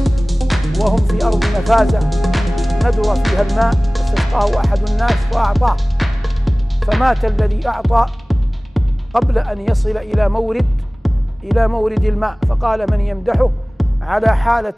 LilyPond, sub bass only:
\new Staff \with { instrumentName = "Sub bass" } { \clef bass \time 4/4 \key f \minor \tempo 4 = 131 r8 f,,16 f,,16 r16 f,,16 f,,16 f,,16 r8 f,,16 f,,16 r16 f,,16 f,,16 f,,16 | r8 f,,16 f,,16 r16 f,,16 f,,16 f,,16 r8 f,,16 f,,16 r16 f,,16 f,,16 f,,16 | r8 f,,16 f,,16 r16 f,,16 f,,16 f,,16 r8 f,,16 f,,16 r16 f,,16 f,,16 f,,16 | r8 f,,16 f,,16 r16 f,,16 f,,16 f,,16 r8 f,,16 f,,16 r16 f,,16 f,,16 f,,16 |
r1 | r1 | r1 | r1 | }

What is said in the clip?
وهم في أرض مفازة ندر فيها الماء فاستسقاه أحد الناس فأعطاه. فمات الذي أعطى قبل أن يصل إلى مورد إلى مورد الماء. فقال من يمدحه؟ على حالة